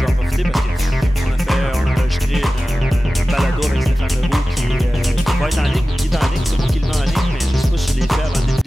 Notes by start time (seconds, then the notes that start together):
0.08 C3, kick, shaker
0.21 F2
0.32 F1 F2, shaker
0.45 F3
0.55 F2, kick, snare, clap, shaker
0.69 F2
0.78 F1, snare, shaker
0.92 C3
1.02 F2, kick, shaker
1.16 F2, snare, shaker
1.26 F1 F2
1.39 F3, shaker
1.50 F3, kick, snare, clap, shaker
1.63 G2
1.73 F1 C2, shaker
1.87 C3
1.97 kick, clap, shaker
2.10 F2
2.20 F1 F2, shaker
2.34 F3, snare
2.44 F2, kick, snare, clap, shaker
2.57 F2, closed hi-hat
2.68 F1, shaker
2.81 C3
2.91 F2, kick, shaker
3.05 F2, mid tom
3.15 F1 F2, open hi-hat, shaker
3.28 F3, snare
3.39 F3, kick, snare, clap, shaker
3.52 G2
3.62 F1 C2, open hi-hat, shaker
3.76 C3
3.86 C3, kick, shaker
3.99 F2
4.09 F1 F2, open hi-hat, shaker
4.23 F3
4.33 F2, kick, snare, clap, shaker
4.46 F2
4.57 F1, open hi-hat, mid tom, shaker
4.70 C3
4.80 F2, kick, shaker
4.94 F2, snare, mid tom
5.03 F1 F2, open hi-hat, shaker
5.17 F3, closed hi-hat
5.28 F3, kick, snare, clap, shaker
5.41 G2
5.51 F1 C2, open hi-hat, shaker
5.65 C3
5.75 kick, clap, mid tom, shaker
5.88 F2
5.99 F1 F2, open hi-hat, shaker
6.12 F3, snare
6.22 F2, kick, snare, clap, shaker
6.36 F2, closed hi-hat, mid tom
6.46 F1, open hi-hat, shaker
6.59 C3, mid tom
6.69 F2, kick, shaker
6.83 F2, mid tom
6.93 F1 F2, open hi-hat, shaker
7.06 F3, snare
7.16 F3, kick, snare, clap, shaker
7.30 G2
7.40 F1 C2, open hi-hat, shaker
7.54 C3
7.64 kick, shaker
7.77 F2
7.88 F1 F2, open hi-hat, shaker
8.01 F3
8.10 F2, kick, snare, clap, shaker
8.24 F2
8.35 F1, open hi-hat, mid tom, shaker
8.48 C3
8.58 kick, shaker